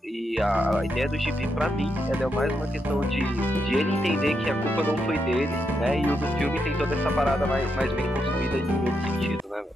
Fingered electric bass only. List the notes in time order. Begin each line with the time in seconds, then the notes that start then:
0.37 C2
0.90 G1
1.44 A1
2.32 A#1
2.85 C2
3.74 G2
4.27 A2
5.15 E2
5.68 D2
6.57 A1
7.10 F#1
7.98 B1
8.51 E2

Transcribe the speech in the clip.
E a, a ideia do Gibi, pra mim, ela é mais uma questão de, de ele entender que a culpa não foi dele, né, e o do filme tem toda essa parada mais, mais bem construída de, outro sentido, né?